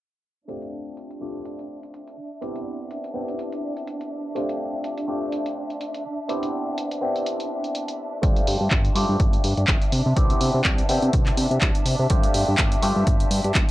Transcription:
0.48 A3 C4 D4 F4 G4 E5, closed hi-hat
0.62 closed hi-hat
0.97 closed hi-hat
1.11 closed hi-hat
1.21 A3 C4 D4 F4 G4
1.45 closed hi-hat
1.59 closed hi-hat
1.83 closed hi-hat
1.94 closed hi-hat
2.07 closed hi-hat
2.41 B3 C4 D4 E4 G4, closed hi-hat
2.56 closed hi-hat
2.91 closed hi-hat
3.04 closed hi-hat
3.14 B3 C4 D4 E4 G4
3.28 closed hi-hat
3.39 closed hi-hat
3.52 closed hi-hat
3.77 closed hi-hat
3.87 closed hi-hat
4.01 closed hi-hat
4.35 A3 C4 D4 F4 G4, closed hi-hat
4.49 closed hi-hat
4.84 closed hi-hat
4.98 closed hi-hat
5.08 A3 C4 D4 F4 G4
5.32 closed hi-hat
5.46 closed hi-hat
5.70 closed hi-hat
5.81 closed hi-hat
5.94 closed hi-hat
6.29 B3 C4 D4 E4 G4, closed hi-hat
6.43 closed hi-hat
6.78 closed hi-hat
6.91 closed hi-hat
7.01 B3 C4 D4 E4 G4
7.16 closed hi-hat
7.26 closed hi-hat
7.40 closed hi-hat
7.64 closed hi-hat
7.75 closed hi-hat
7.88 closed hi-hat
8.22 G1 A3 C4 D4 F4 G4, kick, closed hi-hat
8.36 closed hi-hat
8.47 G2, open hi-hat
8.61 G2
8.71 G1, kick, clap, closed hi-hat
8.85 closed hi-hat
8.95 G2 A3 C4 D4 F4 G4, open hi-hat
9.09 G2
9.20 G1, kick, closed hi-hat
9.33 closed hi-hat
9.44 G2, open hi-hat
9.57 G2, closed hi-hat
9.68 G1, kick, clap, closed hi-hat
9.82 closed hi-hat
9.92 C3, open hi-hat
10.06 C3
10.16 C2 B3 C4 D4 E4 G4, kick, closed hi-hat
10.30 closed hi-hat
10.41 C3, open hi-hat
10.54 C3
10.64 C2, kick, clap, closed hi-hat
10.78 closed hi-hat
10.89 C3 B3 C4 D4 E4 G4, open hi-hat
11.02 C3, closed hi-hat
11.13 C2, kick, closed hi-hat
11.26 clap, closed hi-hat
11.37 C3, open hi-hat
11.51 C3, closed hi-hat
11.61 C2, kick, clap, closed hi-hat
11.75 closed hi-hat
11.86 C3, open hi-hat
11.99 C3
12.10 G1 A3 C4 D4 F4 G4, kick, closed hi-hat
12.23 closed hi-hat
12.34 G2, open hi-hat
12.48 G2
12.58 G1, kick, clap, closed hi-hat
12.72 closed hi-hat
12.82 G2 A3 C4 D4 F4 G4, open hi-hat
12.96 G2
13.07 G1, kick, closed hi-hat
13.20 closed hi-hat
13.31 G2, open hi-hat
13.44 G2, closed hi-hat
13.55 G1, kick, clap, closed hi-hat

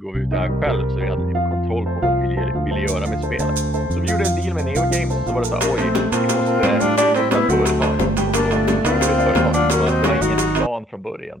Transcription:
0.15 C2
0.31 D#3 D#4 D#5
0.49 G3 G4 A#4
0.66 C2 G3 G4 A#4
1.00 G3 G4 A#4
1.17 F2
1.34 F3 F4 F5
1.51 F3 F4 F5
1.86 A3 A4 C5
2.02 C2 F3 F4 F5
2.37 A3 A4 C5
2.54 D2 F3 F4 F5
2.71 A3 A4 C5
2.88 maracas
3.05 F3 F4 F5, maracas
3.22 A3 A4 C5, maracas
3.39 D2 A3 A4 C5, maracas
3.56 maracas
3.73 A3 A4 C5, maracas
3.90 F2, maracas
4.07 F3 F4 F5, maracas
4.24 F3 F4 F5, maracas
4.42 maracas
4.58 A3 A4 C5, maracas
4.75 C2 F3 F4 F5, maracas
4.93 maracas
5.10 A3 A4 C5, maracas
5.26 A#1 F3 F4 F5, maracas
5.44 A3 A4 A#4, maracas
5.61 A#3 D4, high bongo, high conga, high timbale, maracas
5.78 A3 C4 A4 C5, high conga, high timbale, maracas
5.95 high bongo, high conga, high timbale, maracas
6.12 A#2 A#3 C4 F4 A4 A#4, high conga, high timbale, maracas
6.29 high bongo, high conga, high timbale, maracas
6.46 A#3 A4 A#4, high conga, maracas
6.63 A2, high bongo, low bongo, high conga, high timbale, maracas
6.80 G3 D4 F4 G4 G5, high conga, maracas
6.97 G3 D4 G4 G5, high bongo, high conga, high timbale, maracas
7.14 C4 E4, high bongo, high conga, high timbale, maracas
7.31 B3 C4 E4 C5 E5, high bongo, high conga, high timbale, maracas
7.48 D2 F#3 A3 C4 F#4 F#5, high conga, maracas
7.65 high bongo, high conga, high timbale, maracas
7.82 A3 A4 C5, high bongo, high conga, high timbale, maracas
7.99 G1, high bongo, low bongo, high conga, low timbale, maracas
8.17 G3 G4 G5, high bongo, high conga, high timbale, maracas
8.33 A#3 D4, high bongo, high conga, high timbale, maracas
8.51 A#2 A3 D4 G4 D5, high conga, high timbale, maracas
8.67 high bongo, high conga, high timbale, maracas
8.84 D2 A#3 C4 F4 A#4 D5, high conga, high timbale, maracas
9.01 high bongo, high conga, high timbale, maracas
9.18 A#3 A#4 D5, high conga, maracas
9.35 D#2, high bongo, low bongo, high conga, high timbale, low timbale, maracas
9.53 F#3 D4 F4 F#4 F#5, maracas
9.69 F#3 A#3 C#4 F#4 F#5, high bongo, high conga, high timbale, maracas
9.87 C4 D#4, high bongo, high conga, high timbale, maracas
10.04 A#3 C#4 F#4 A#4 C#5, high bongo, high conga, high timbale, maracas
10.21 G#1 F#3 D#4 F#4 F#5, high conga, maracas
10.38 high bongo, high conga, high timbale, maracas
10.55 C4 C5 D#5, high bongo, high conga, high timbale, maracas

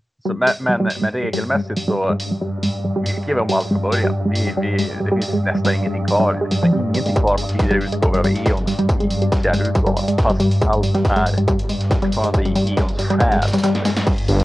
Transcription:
0.25 G2 G3
0.47 G#3, open hi-hat
0.69 G3
0.80 G3
0.90 open hi-hat
1.02 G#3
1.23 G3
1.33 G3, open hi-hat
1.55 G#3
1.76 G3, open hi-hat
1.88 G3
2.09 G#3
2.20 open hi-hat
2.31 G3
2.41 G3
2.63 G#3, open hi-hat
2.84 G3
2.96 G3
3.06 open hi-hat
3.17 G#3
3.39 G3
3.49 G3, open hi-hat
3.61 open hi-hat
3.71 G#3
3.92 G3, open hi-hat
4.04 G3
4.25 G#3
4.35 open hi-hat
4.47 G3
4.57 G3
4.79 G#3, open hi-hat
5.00 G3
5.12 G3
5.22 open hi-hat
5.33 G#3
5.55 G3
5.65 G3, open hi-hat
5.87 G#3
6.08 G3, open hi-hat
6.20 G3
6.41 G#3
6.51 G3, open hi-hat
6.63 F3
6.73 G3
6.94 G3, open hi-hat
7.06 G#3, open hi-hat
7.16 G3, kick, closed hi-hat, tambourine
7.28 closed hi-hat
7.38 G#3, open hi-hat, tambourine
7.49 snare, closed hi-hat
7.59 G3, kick, snare, closed hi-hat, tambourine
7.71 G3, snare, closed hi-hat
7.81 open hi-hat, tambourine
7.92 G#3, closed hi-hat
8.02 kick, closed hi-hat, tambourine
8.14 G3, closed hi-hat
8.24 G3, open hi-hat, tambourine
8.35 snare, closed hi-hat
8.46 G#3, kick, snare, closed hi-hat, tambourine
8.57 closed hi-hat
8.67 G3, snare, open hi-hat, tambourine
8.79 G3, closed hi-hat
8.89 kick, closed hi-hat, tambourine
9.00 G#3, closed hi-hat
9.10 open hi-hat, tambourine
9.22 G3, closed hi-hat
9.32 G3, kick, snare, closed hi-hat, tambourine
9.43 closed hi-hat
9.53 G#3, open hi-hat, tambourine
9.65 closed hi-hat
9.75 G3, kick, closed hi-hat, tambourine
9.86 G3, closed hi-hat
9.97 open hi-hat, tambourine
10.08 G#3, closed hi-hat
10.18 kick, snare, closed hi-hat, tambourine
10.30 G3, closed hi-hat
10.40 G3, open hi-hat, tambourine
10.51 closed hi-hat, open hi-hat
10.61 G#3, kick, closed hi-hat, tambourine
10.73 closed hi-hat
10.83 G3, open hi-hat, tambourine
10.94 G3, snare, closed hi-hat
11.05 kick, snare, closed hi-hat, tambourine
11.16 G#3, snare, closed hi-hat
11.26 open hi-hat, tambourine
11.38 G3, closed hi-hat
11.48 G3, kick, closed hi-hat, tambourine
11.59 closed hi-hat
11.69 G#3, open hi-hat, tambourine
11.81 snare, closed hi-hat
11.91 G3, kick, snare, closed hi-hat, tambourine
12.02 G3, closed hi-hat
12.12 open hi-hat, tambourine
12.24 G#3, closed hi-hat
12.34 kick, closed hi-hat, tambourine
12.45 G3, closed hi-hat
12.56 G3, open hi-hat, tambourine
12.67 closed hi-hat
12.77 G#3, kick, snare, closed hi-hat, tambourine
12.89 closed hi-hat
12.99 G3, open hi-hat, tambourine
13.10 G3, closed hi-hat
13.20 kick, closed hi-hat, tambourine
13.32 G#3, snare, closed hi-hat
13.42 snare, open hi-hat, tambourine
13.48 snare, tambourine
13.53 G3, snare, closed hi-hat, tambourine
13.58 snare, tambourine
13.64 G3, snare, closed hi-hat, tambourine
13.75 snare, closed hi-hat
13.85 G#3, snare, open hi-hat, tambourine
13.97 snare, open hi-hat, tambourine
14.07 G2 G3, kick, closed hi-hat, crash, tambourine
14.18 closed hi-hat
14.28 G1 G#3, open hi-hat, tambourine
14.40 snare, closed hi-hat

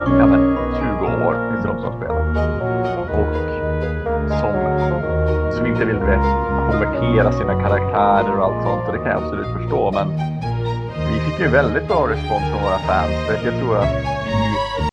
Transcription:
0.06 B1 B2 D#3 C#4 G#4 C#5 D#5 C#6
0.30 G#4 D#5 G#5
0.56 B1 B2 B3 B4 B5
0.81 G#3 G#4 D#5 G#5
1.06 A#1 A#2 F3 A#3 A#4 D5 A#5
1.32 A#4 D5 F5
1.58 F1 G#2
1.83 A#2 A#4 D5 F5
2.09 D#2 A#3 F#4 A#4 A#5
2.35 G#3 A#4 D#5 F#5 G#5
2.59 A#1 A#2 F#3 F#5
2.85 A#4 D#5 F#5
2.96 F3 F5
3.08 D#2 D#3 G#4 B4 D#5
3.33 G#4 B4 F5
3.57 D#2
3.82 G#4 B4 F5
4.06 D2 A#3 A#4 A#5
4.30 G#3 G#4 A#4 F5 G#5
4.54 D2 F#3 F#5
4.78 G#4 A#4 F5
4.91 F3 F5
5.02 D#2 D#3 F#4 D#5
5.27 F#4 A#4 D#5
5.50 A#1 A#2
5.75 F#4 A#4 D#5
5.93 B3
5.99 C#2 A#3 F4 A#4 A#5
6.22 F4 A#4 F5
6.46 C#2
6.70 D#4 F4 A#4 F5 D#6
6.95 B1 B2 C#4 F#4 D#5 C#6
7.19 F#4 B4 D#5
7.44 F#1 F#2 B3 B5
7.67 F#4 B4 D#5
7.92 G#1 G#2 A#3 F4 A#5
8.15 F4 B4 D#5
8.42 A#1 A#2 G#3 D5 G#5
8.65 F3 F4 A#4 D5 F5
8.92 D#2 D#3 F#4 D#5
9.16 F#4 A#4 D#5
9.43 A#1 A#2 F5
9.68 F#4 A#4 D#5
9.93 D#2 D#3 D#5
10.18 G5
10.42 A#1 A#2 A#4 G#5
10.66 A#5
10.90 D#2 D#3 C5 D#5
11.40 D#2 D#3 G#4
11.89 D2 D3 F5
12.13 G5
12.37 D2 D3 A#4 G#5
12.63 A#5
12.85 D#2 D#3 C5 D#5
13.34 A#1 A#2 A#4
13.81 C#2 C#3 C#5 E5
14.05 G#5
14.28 G#1 G#2 A#5
14.53 B5
14.78 D2 D3 A#4 A#5

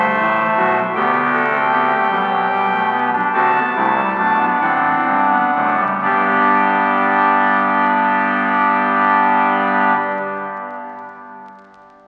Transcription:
Already playing: A3 C5 E5
0.21 A1 A2
0.57 B1 B2 F#4
0.95 D2 D3 B3 G4 G5
1.33 A4
1.51 C4
1.71 B3 G4
1.91 A3
2.10 B1 B2 G3
2.30 F#3
2.52 G3
2.72 A3
2.92 B3
3.13 D4
3.33 D2 D3 C4 F#4 A5
3.55 B3
3.75 C2 C3 A3 E4
3.96 G3
4.18 B1 B2 A3 D4
4.39 B3
4.61 A1 A2 C4 F#5
5.06 G1 G2
5.31 B3
5.55 F#1 F#2 A3
5.77 G3
6.01 G1 G2 G3 B3 D4 G4 D5

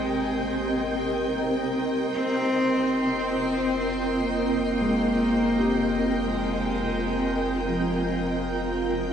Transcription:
Already playing: G#1 G#3 C4 G4 A#4 D#5 G5 G6
2.12 F1 C4
2.44 F4
3.17 C4
4.20 A#3
4.81 G#3
5.59 G4
6.25 G#3
7.66 F3

